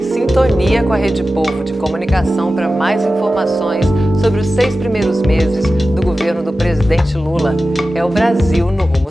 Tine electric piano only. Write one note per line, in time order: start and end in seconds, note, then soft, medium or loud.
0.00 0.68 F#3 medium
0.00 0.68 A#3 medium
0.00 0.68 C#4 medium
0.00 0.10 D#4 soft
0.00 0.12 F4 medium
0.00 0.51 G#4 medium
0.00 0.68 A4 soft
0.00 0.11 A#4 medium
0.11 0.27 F4 medium
0.11 0.26 A#4 medium
0.27 0.49 F#4 medium
0.27 0.49 C5 medium
0.50 0.88 G#4 soft
0.50 0.88 C#5 medium
0.65 0.95 G3 medium
0.65 0.96 C4 medium
0.65 0.96 D4 medium
0.65 0.97 D#4 medium
0.69 0.97 A#4 medium
2.23 2.72 G3 medium
2.23 2.73 C4 medium
2.23 2.64 D#4 medium
2.23 2.64 F4 medium
2.27 2.65 A4 medium
2.64 2.86 C5 soft
2.64 2.86 F5 soft
2.87 3.03 A4 soft
2.87 3.03 D#5 medium
3.03 3.25 A4 soft
3.03 3.25 D5 medium
3.26 3.42 A4 medium
3.26 3.42 D#5 medium
3.43 3.65 G4 soft
3.43 3.65 C5 medium
3.66 4.03 D#4 soft
3.66 3.84 A4 soft
3.80 4.93 G3 medium
3.80 4.94 B3 medium
3.80 4.94 D4 medium
3.80 4.95 F#4 medium
3.85 4.95 A4 medium
4.98 5.29 G3 medium
4.98 5.30 B3 medium
4.98 5.30 D4 medium
4.98 5.31 F#4 medium
5.03 5.31 B4 medium
7.36 7.66 F3 medium
7.36 7.67 C4 medium
7.36 7.67 D4 medium
7.36 7.68 E4 medium
7.40 7.68 A4 medium
8.15 8.45 G3 medium
8.15 8.46 B3 medium
8.15 8.46 D#4 medium
8.15 8.47 F4 medium
8.19 8.47 A#4 medium